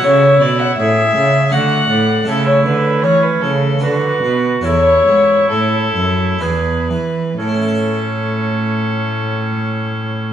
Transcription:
X:1
M:3/4
L:1/16
Q:1/4=72
K:A
V:1 name="Violin"
c2 d f e4 f4 | A c B2 c B A2 B4 | c4 A4 B4 | A12 |]
V:2 name="Oboe"
E4 G4 F2 D2 | E4 C2 z2 F4 | E8 G2 z2 | C12 |]
V:3 name="Harpsichord"
[CEA]8 [A,DA]4 | [A,EA]8 [DF]4 | [CEA]8 [DEG]4 | [A,,A,CEAe]12 |]
V:4 name="Harpsichord" clef=bass
C,2 B,,2 A,,2 C,2 D,2 A,,2 | C,2 D,2 E,2 C,2 D,2 B,,2 | E,,2 G,,2 A,,2 F,,2 E,,2 E,2 | z12 |]
V:5 name="Cello" clef=bass
C,2 B,,2 A,,2 C,2 D,2 A,,2 | C,2 D,2 E,2 C,2 D,2 B,,2 | E,,2 G,,2 A,,2 F,,2 E,,2 E,2 | A,,12 |]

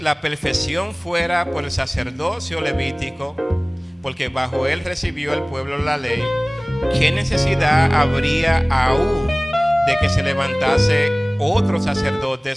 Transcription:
X:1
M:4/4
L:1/8
Q:"Swing" 1/4=156
K:Bbm
V:1 name="Saxophone section"
z8 | z8 | z8 | z6 z B |
c d B c2 z B A- | A _c4 z ^G2 | e f2 e2 d c _c- | _c3 z3 =A2 |]
V:2 name="Grand piano"
z2 [EGBc] z4 [DFAc] | z4 z [EFBc]3 | z [EGBc] z4 z [DFAc] | z3 [EFBc] z4 |
z3 [DFAc] z2 [DFAd] z | z6 [=D^F^G=B] z | z6 z [_CEGB] | z4 [=B,=DF=A]3 z |]
V:3 name="Upright bass" clef=bass
z2 F,,3 z F,,2- | F,, z F,,3 z F,,2- | F,, z F,,3 z F,,2- | F,, z F,,3 z F,,2 |
B,,,2- (3B,,, C,, _C,, F,,,2 G,,,2 | F,,,4 =E,,,4 | E,,4 G,,3 =G,, | A,,4 =G,,3 z |]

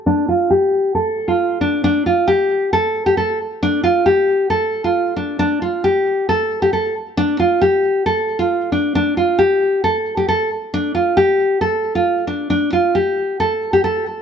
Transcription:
X:1
M:4/4
L:1/16
Q:1/4=135
K:Dm
V:1 name="Nylon-string guitar"
D2 F2 G4 A3 F3 D2 | D2 F2 G4 A3 G A2 z2 | D2 F2 G4 A3 F3 D2 | D2 F2 G4 A3 G A2 z2 |
D2 F2 G4 A3 F3 D2 | D2 F2 G4 A3 G A2 z2 | D2 F2 G4 A3 F3 D2 | D2 F2 G4 A3 G A2 z2 |]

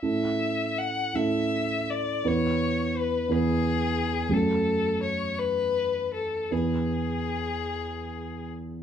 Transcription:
X:1
M:6/8
L:1/8
Q:3/8=54
K:A
V:1 name="Violin"
e2 f e2 d | c2 B G3 | A2 c B2 A | G4- G z |]
V:2 name="Grand piano"
[A,,CEA]3 [A,,CEA]3 | [E,,B,EB]3 [E,,B,EB]3 | [F,,A,CF]6 | [E,,B,EB]6 |]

